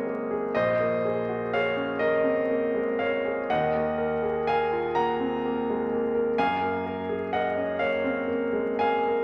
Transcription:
Already playing: F#1 G#3 A#3 C4 C#4 F#4 G#4 A#4 C5 C#5 D#5
0.07 A#3
0.31 G#4
0.55 A#1 C5 D#5
0.80 A#3
1.05 G#4
1.29 F#4
1.53 G#4 C#5 F5
1.77 C#4
1.99 A#3 A#4 D#5
2.24 C4
2.50 A#3
2.74 G#3
2.99 A#3 C#5 F5
3.25 G#4
3.50 D#2 D#5 F#5
3.75 A#3
3.98 A#4
4.23 G#4
4.47 A#4 F5 G#5
4.73 F4
4.95 A#3 F#5 A#5
5.20 C4
5.45 A#3
5.70 G#3
5.92 A#3
6.14 A#4
6.38 F#2 F5 G#5
6.61 A#3
6.86 A#4
7.09 G#4
7.33 A#4 D#5 F#5
7.57 C#4
7.79 A#3 C#5 F5
8.04 C4
8.28 A#3
8.53 G#3
8.79 A#3 F5 G#5
9.08 A#4

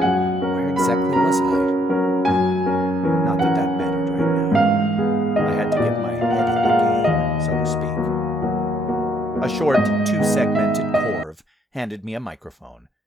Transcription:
0.01 F#2 F#5
0.41 C#4 A#4
0.76 F#3 C#4 A#4 B5
1.13 F#3 C#4 A#4 A#5
1.52 C#4 A#4
1.89 F#3 C#4 A#4
2.25 F#2 G#5
2.66 C#4 A#4
3.03 E3 C#4 A#4
3.39 E3 C#4 A#4 F#5
3.79 C#4 A#4
4.18 E3 C#4 A#4
4.51 G#2 F5
4.98 B3 G#4
5.36 D#3 B3 G#4 D#5
5.72 D#5
5.77 A#2 D5
6.21 A#3 F4 F5
6.30 F#5
6.39 F5
6.47 F#5
6.56 F5
6.63 G#3 A#3 F4 F#5
6.69 F5
7.04 D#2 D#5
7.52 A#3 F#4
7.96 F#3 A#3 F#4
8.42 F#3 A#3 F#4
8.88 A#3 F#4
9.35 F#3 A#3 F#4
9.74 G#2 D#5
10.19 D#3 B3 G#4
10.55 E5
10.94 D#5

